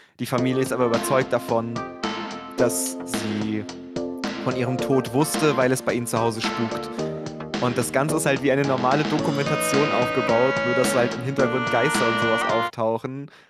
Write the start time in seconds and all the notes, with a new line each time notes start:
0.37 F1 C4 F4 A4 D#5, kick, closed hi-hat
0.52 C4 D#4 G4
0.66 kick, closed hi-hat
0.80 F1 D#4 F4 A4
0.93 F1 A3 C4 F4, snare, closed hi-hat
1.21 F1, kick, closed hi-hat
1.48 F1, kick, closed hi-hat
1.76 F1 C4 D#4 G4, kick, closed hi-hat
2.03 A1 D#4 F4 A4, snare, closed hi-hat
2.31 E1, closed hi-hat
2.58 F1 C4 F4 A4 D#5, closed hi-hat
2.86 closed hi-hat
3.00 F1
3.14 F1, snare, closed hi-hat
3.41 F1, kick, closed hi-hat
3.69 F1, closed hi-hat
3.96 F1 C4 F4 A4 D5, kick, closed hi-hat
4.24 A1 D5, snare, closed hi-hat
4.51 E1 C5 D#5, kick, closed hi-hat
4.66 D5 F5
4.78 F1 A#3 F4 A4 D5, kick, closed hi-hat
4.92 C4 D#4 G4
5.06 kick, closed hi-hat
5.20 F1 D4 F4 A4
5.33 F1 A#3 D4 F4, snare, closed hi-hat
5.61 F1, kick, closed hi-hat
5.89 F1, kick, closed hi-hat
6.16 F1 C4 D#4 G4, kick, closed hi-hat
6.43 A1 D4 F4 A4, snare, closed hi-hat
6.70 D2 A#3 F4 A4 D5, closed hi-hat
6.98 D#2 D#3 A#3 D#4 G4 D#5, closed hi-hat
7.26 kick, closed hi-hat
7.40 D#2
7.54 D#2, snare, closed hi-hat
7.81 D#2, kick, closed hi-hat
8.08 E2 E3 B3 E4 G#4 D5, kick, closed hi-hat
8.36 E2, kick, closed hi-hat
8.64 G#2 G#5, snare, closed hi-hat
8.78 snare
8.91 G#1 F#5, snare, closed hi-hat
9.05 snare
9.18 A1 A2 E3 A3 C#4 B4 C#5, kick, closed hi-hat, crash
9.46 A1 D#4, kick, closed hi-hat
9.74 A1, snare, closed hi-hat, tambourine
10.02 A1, kick, closed hi-hat
10.29 A1 C#4, kick, closed hi-hat
10.56 A1, kick, closed hi-hat
10.84 C#2, snare, closed hi-hat, tambourine
11.11 A1, closed hi-hat
11.38 A#1 A#2 A#3 D4 F4 A4 A#4 D5, closed hi-hat
11.67 A#1, kick, closed hi-hat
11.95 A#1, snare, closed hi-hat, tambourine
12.22 A#1, kick, closed hi-hat
12.42 G4
12.49 A#1 F4, kick, closed hi-hat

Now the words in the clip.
die Familie ist aber überzeugt davon, dass sie von ihrem Tod wusste, weil es bei ihnen zu Hause spukt. Und das Ganze ist halt wie eine normale Dokumentation aufgebaut, nur dass halt im Hintergrund Geister und sowas auftauchen.